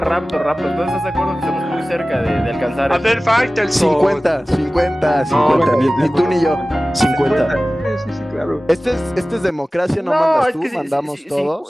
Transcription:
0.02 upright bass D#2, nylon-string guitar D#3 F#3 C#4 F4
0.31 upright bass D#2, grand piano D#5
0.58 nylon-string guitar F#3 C#4 F4, grand piano F5
0.86 upright bass A#1, grand piano G#5
1.14 upright bass D2, nylon-string guitar D3 F#3 C4 E4, grand piano A5
1.42 nylon-string guitar F#3 C4 E4, grand piano G#5
1.72 grand piano F#5
1.98 grand piano E5
2.25 upright bass C#2, nylon-string guitar C#3 F3 C4 D#4, grand piano F5
2.53 upright bass C#2, nylon-string guitar F3 C4 D#4
3.09 upright bass G#1
3.37 upright bass A#1, nylon-string guitar A#2 G#3 D4 F#4
3.64 nylon-string guitar G#3 D4 F#4
4.47 upright bass D#2, nylon-string guitar D#3 G#3 C#4 F#4
4.76 upright bass D#2, grand piano F#5
5.03 nylon-string guitar G#3 C#4 F#4, grand piano G#5
5.30 upright bass A#1, nylon-string guitar F#3 C4 F4, grand piano B5
5.58 upright bass G#1, nylon-string guitar G#2, grand piano C6
5.88 grand piano A#5
6.14 nylon-string guitar F#3 C4 F4, grand piano G#5
6.45 grand piano G5
6.69 upright bass C#2, nylon-string guitar C#3 F3 C4 D#4
6.74 grand piano F5
6.97 upright bass C#2
7.01 grand piano F#5
7.26 nylon-string guitar F3 C4 D#4
7.30 grand piano D#5
7.52 upright bass G#1
7.56 grand piano C5
7.80 upright bass G#1, nylon-string guitar G#2
7.84 grand piano C#5
8.08 nylon-string guitar F3 C4 D#4
8.90 upright bass C#2, nylon-string guitar C#3 F3 C4 D#4
9.18 upright bass C#2

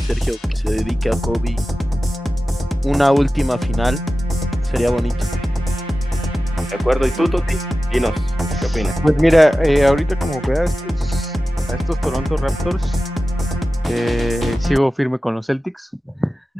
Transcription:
0.00 synth drone F3
0.10 analog synth bass F1, closed hi-hat
0.21 analog synth bass F1, open hi-hat
0.33 closed hi-hat
0.44 kick, closed hi-hat
0.56 closed hi-hat
0.67 analog synth bass F1, open hi-hat
0.78 analog synth bass F1, closed hi-hat
0.89 kick, closed hi-hat
1.01 closed hi-hat
1.12 analog synth bass F2, open hi-hat
1.24 analog synth bass D#1, closed hi-hat
1.35 kick, closed hi-hat
1.46 analog synth bass F1, closed hi-hat
1.57 analog synth bass G#1, open hi-hat
1.69 analog synth bass F1, closed hi-hat
1.80 kick, closed hi-hat
1.92 analog synth bass F1, closed hi-hat
2.03 analog synth bass F1, open hi-hat
2.15 closed hi-hat
2.26 kick, closed hi-hat
2.37 closed hi-hat
2.48 analog synth bass F1, open hi-hat
2.60 analog synth bass F1, closed hi-hat
2.71 kick, closed hi-hat
2.83 closed hi-hat
2.94 analog synth bass F2, open hi-hat
3.05 closed hi-hat
3.16 kick, closed hi-hat
3.28 closed hi-hat
3.39 analog synth bass F1, open hi-hat
3.51 closed hi-hat
3.62 kick, closed hi-hat
3.74 analog synth bass F1, closed hi-hat
3.85 analog synth bass F1, open hi-hat
3.96 closed hi-hat
4.07 kick, closed hi-hat
4.19 closed hi-hat
4.30 analog synth bass F1, open hi-hat
4.42 analog synth bass F1, closed hi-hat
4.53 kick, closed hi-hat
4.65 closed hi-hat
4.76 analog synth bass F2, open hi-hat
4.87 analog synth bass D#1, closed hi-hat
4.98 kick, closed hi-hat
5.10 analog synth bass F1, closed hi-hat
5.21 analog synth bass G#1, open hi-hat
5.33 analog synth bass F1, closed hi-hat
5.44 kick, closed hi-hat
5.55 analog synth bass F1, closed hi-hat
5.67 analog synth bass F1, open hi-hat
5.78 closed hi-hat
5.89 kick, closed hi-hat
6.01 closed hi-hat
6.12 analog synth bass F1, open hi-hat
6.24 analog synth bass F1, closed hi-hat
6.35 kick, closed hi-hat
6.47 closed hi-hat
6.57 analog synth bass F2, open hi-hat
6.69 closed hi-hat
6.80 kick, closed hi-hat
6.92 closed hi-hat
7.03 analog synth bass F1, open hi-hat
7.15 closed hi-hat
7.26 kick, closed hi-hat
7.37 analog synth bass F1, closed hi-hat
7.48 analog synth bass F1, open hi-hat
7.60 closed hi-hat
7.71 kick, closed hi-hat
7.83 closed hi-hat
7.94 analog synth bass F1, open hi-hat
8.05 analog synth bass F1, closed hi-hat
8.16 kick, closed hi-hat
8.28 closed hi-hat
8.39 analog synth bass F2, open hi-hat
8.51 analog synth bass D#1, closed hi-hat
8.62 kick, closed hi-hat
8.74 analog synth bass F1, closed hi-hat
8.85 analog synth bass G#1, open hi-hat
8.96 analog synth bass F1, closed hi-hat
9.07 kick, closed hi-hat
9.19 analog synth bass F1, closed hi-hat
9.30 analog synth bass F1, open hi-hat
9.42 closed hi-hat
9.53 kick, closed hi-hat
9.65 closed hi-hat
9.76 analog synth bass F1, open hi-hat
9.87 analog synth bass F1, closed hi-hat
9.98 kick, closed hi-hat
10.10 closed hi-hat
10.21 analog synth bass F2, open hi-hat
10.33 closed hi-hat
10.44 kick, closed hi-hat
10.55 closed hi-hat
10.66 analog synth bass F1, open hi-hat
10.78 closed hi-hat
10.89 kick, closed hi-hat
11.01 analog synth bass F1, closed hi-hat
11.12 analog synth bass F1, open hi-hat
11.24 closed hi-hat
11.35 kick, closed hi-hat
11.46 closed hi-hat
11.57 analog synth bass F1, open hi-hat
11.69 analog synth bass F1, closed hi-hat
11.80 kick, closed hi-hat
11.92 closed hi-hat
12.03 analog synth bass F2, open hi-hat
12.15 analog synth bass D#1, closed hi-hat
12.26 kick, closed hi-hat
12.37 analog synth bass F1, closed hi-hat
12.48 analog synth bass G#1, open hi-hat
12.60 analog synth bass F1, closed hi-hat
12.71 kick, closed hi-hat
12.83 analog synth bass F1, closed hi-hat
12.94 analog synth bass F1, open hi-hat
13.05 closed hi-hat
13.17 kick, closed hi-hat
13.28 closed hi-hat
13.39 analog synth bass F1, open hi-hat
13.51 analog synth bass F1, closed hi-hat
13.62 kick, closed hi-hat
13.74 closed hi-hat
13.85 analog synth bass F2, snare, open hi-hat
13.96 snare, closed hi-hat
14.07 kick, snare, closed hi-hat
14.19 snare, closed hi-hat
14.30 open hi-hat
14.42 analog synth bass F1, snare, open hi-hat
14.53 acid bass F2, synth drone F3, kick, closed hi-hat
14.64 analog synth bass F1, acid bass F3, closed hi-hat

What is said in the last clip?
Sergio, que se dedique a Kobe. Una última final sería bonito. De acuerdo, ¿y tú, Toti? Dinos, ¿qué opinas? Pues mira, eh, ahorita como vea estos, a estos Toronto Raptors, eh, sigo firme con los Celtics.